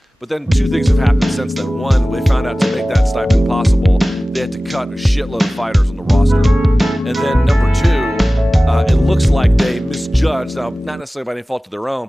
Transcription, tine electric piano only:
0.46 2.89 F#2 medium
0.46 2.90 E3 medium
0.46 2.91 A3 medium
0.52 2.92 B3 medium
0.52 2.93 C#4 medium
0.52 2.59 G#4 medium
2.60 2.79 A4 medium
2.60 2.79 C#5 medium
2.79 2.95 C#5 medium
2.79 2.94 E5 medium
2.97 3.15 F#5 medium
3.15 3.49 A4 medium
3.15 3.48 C#5 medium
3.26 6.04 D2 medium
3.26 3.37 E3 medium
3.26 6.05 A3 medium
3.32 6.08 F3 medium
3.32 6.06 C4 medium
3.32 6.07 E4 medium
3.32 6.08 G4 medium
6.04 8.47 F#2 medium
6.04 8.48 E3 medium
6.04 8.49 A3 medium
6.10 8.50 B3 medium
6.10 8.51 C#4 medium
6.10 8.17 G#4 medium
8.18 8.37 A4 medium
8.18 8.37 C#5 medium
8.37 8.53 C#5 medium
8.37 8.53 E5 medium
8.55 8.73 F#5 medium
8.73 9.07 A4 medium
8.73 9.07 C#5 medium
8.84 11.01 D2 medium
8.84 8.95 E3 medium
8.84 11.01 A3 medium
8.90 11.01 F3 medium
8.90 11.01 C4 medium
8.90 11.01 E4 medium
8.90 11.01 G4 medium

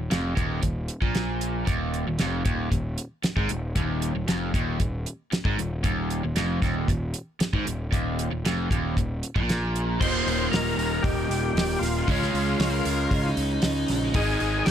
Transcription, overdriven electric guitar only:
0.00 0.10 D#2 medium
0.11 0.36 F2 medium
0.36 0.62 D#2 medium
0.63 0.84 D#2 medium
1.02 1.67 A#2 medium
1.66 2.05 D#2 medium
2.08 2.20 D#2 medium
2.20 2.45 F2 medium
2.45 2.70 D#2 medium
2.72 2.93 D#2 medium
3.24 muted overdriven electric guitar stroke soft
3.37 3.49 G#2 medium
3.50 3.71 D#2 medium
3.76 4.14 D#2 medium
4.16 4.28 D#2 medium
4.28 4.54 F2 loud
4.54 4.79 D#2 medium
4.80 5.01 D#2 medium
5.32 muted overdriven electric guitar stroke medium
5.45 5.58 G#2 medium
5.58 5.79 D#2 medium
5.84 6.22 D#2 medium
6.25 6.36 D#2 medium
6.37 6.62 F2 loud
6.63 6.88 D#2 medium
6.90 7.10 D#2 medium
7.55 7.66 G#2 medium
7.67 7.88 D#2 medium
7.92 8.30 D#2 medium
8.31 8.44 D#2 medium
8.45 8.70 F2 medium
8.71 8.96 D#2 medium
8.98 9.18 D#2 medium
9.36 10.00 A#2 medium
10.00 12.06 D#2 medium
10.00 12.07 A#2 medium
10.00 12.07 D#3 medium
12.08 14.13 C#3 medium
12.08 14.14 G#3 medium
12.08 14.15 C#4 medium
14.15 14.70 G#2 medium
14.15 14.70 D#3 medium
14.15 14.70 G#3 medium

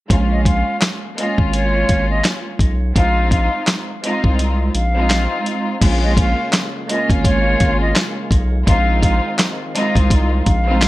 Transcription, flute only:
0.31 0.44 D#5 medium
0.46 0.78 F5 medium
1.17 1.36 D#5 medium
1.53 2.07 C#5 medium
2.10 2.23 D#5 medium
2.96 3.28 F5 loud
3.32 3.64 F5 medium
4.03 4.22 D#5 medium
4.74 5.77 F5 medium
6.03 6.16 D#5 medium
6.18 6.50 F5 medium
6.88 7.08 D#5 medium
7.24 7.78 C#5 medium
7.81 7.94 D#5 medium
8.68 9.00 F5 loud
9.03 9.35 F5 medium
9.75 9.94 D#5 medium
10.45 10.88 F5 medium

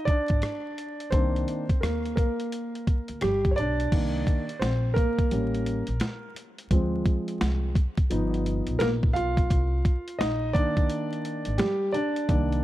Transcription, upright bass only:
0.30 0.41 G#1 medium
1.12 1.43 C2 loud
1.82 2.12 D#2 medium
3.09 3.20 D2 medium
3.22 3.52 G1 medium
3.57 3.87 B1 medium
3.92 4.22 C2 medium
4.61 4.92 A#1 loud
5.31 5.81 A1 loud
5.88 5.99 A#1 medium
6.71 7.01 D2 medium
7.41 7.71 C2 medium
8.11 8.60 G1 loud
8.68 8.79 A#1 medium
8.81 9.11 A#1 medium
9.15 9.45 B1 medium
9.50 9.80 C2 loud
10.20 10.50 A#1 medium
11.46 11.57 G#1 medium
12.29 12.59 C2 loud

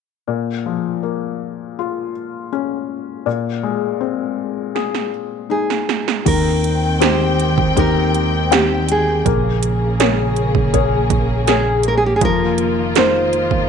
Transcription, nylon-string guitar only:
5.51 6.27 G#4 medium
6.28 6.98 A#4 medium
7.03 7.79 C5 medium
7.79 8.54 A#4 medium
8.54 8.87 G4 medium
8.92 10.34 G#4 medium
11.49 11.87 G#4 medium
11.88 11.96 A#4 medium
11.97 12.05 G#4 medium
12.06 12.14 G4 medium
12.16 12.23 G#4 medium
12.25 12.98 A#4 loud
12.98 13.68 C5 medium

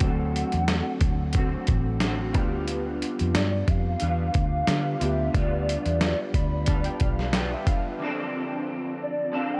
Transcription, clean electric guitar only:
0.00 1.33 D3 medium
0.00 1.34 A3 medium
0.00 1.35 C4 medium
0.00 1.36 F#4 medium
0.00 0.18 A4 medium
1.34 2.00 D3 medium
1.34 2.01 A3 medium
1.34 2.02 C4 medium
1.34 2.03 F#4 medium
2.01 2.35 D3 medium
2.01 2.35 A3 medium
2.01 2.35 C4 medium
2.01 2.33 F#4 medium
2.33 4.01 B3 medium
2.33 4.03 F4 medium
2.37 3.99 D3 medium
2.37 4.00 G3 medium
4.00 4.66 D3 medium
4.00 4.67 G3 medium
4.00 4.68 B3 medium
4.04 4.70 F4 medium
4.67 5.33 D3 medium
4.67 5.34 G3 medium
4.67 5.35 B3 medium
4.67 5.38 F4 medium
5.33 6.67 D3 medium
5.33 6.67 G3 medium
5.33 6.69 B3 medium
5.38 6.70 F4 medium
6.67 7.32 D3 medium
6.67 7.34 G3 medium
6.67 7.34 B3 medium
6.67 7.37 F4 medium
7.33 7.98 D3 medium
7.33 8.00 G3 medium
7.33 8.01 B3 medium
7.37 8.03 F4 medium
7.99 9.31 D3 medium
7.99 9.32 F3 loud
7.99 9.33 C4 loud
8.03 9.33 D4 loud
8.03 9.34 A4 loud
9.32 9.59 D3 medium
9.32 9.59 F3 medium
9.32 9.59 C4 medium
9.32 9.59 D4 medium
9.32 9.59 A4 medium

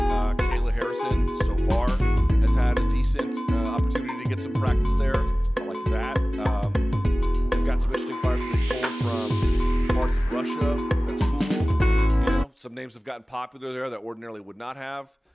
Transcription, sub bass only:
0.00 0.33 E1 loud
0.39 0.75 E1 medium
1.11 1.26 F#1 loud
1.41 1.56 E1 loud
1.58 1.69 F#1 medium
1.70 1.96 E1 medium
2.00 2.26 G#1 medium
2.30 2.70 A1 loud
2.77 3.13 F#1 medium
4.67 5.08 F#1 loud
5.14 5.51 E1 loud
7.05 7.45 E1 loud
7.52 7.88 E1 medium
9.42 9.83 E1 loud
9.89 10.26 E1 medium
11.80 12.21 A1 loud
12.27 12.45 F#1 medium

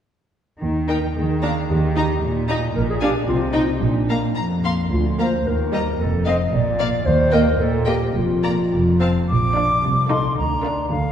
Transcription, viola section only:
0.89 0.97 D#4 soft
1.43 1.51 D4 soft
1.96 2.04 D#4 soft
2.49 2.57 D#4 soft
3.01 3.09 D4 soft
3.54 3.62 D#4 soft
4.08 4.16 A#3 soft
4.64 4.72 A#3 soft
5.19 5.27 A#3 soft
5.73 5.81 G3 soft
6.26 6.34 C4 soft
6.79 6.88 A#3 soft
7.33 7.41 A#3 soft
7.86 7.94 A#3 soft
8.43 8.51 A#3 soft
9.00 9.08 C4 soft
9.56 9.76 D4 soft
10.11 10.31 D#4 soft
10.65 10.85 D4 soft

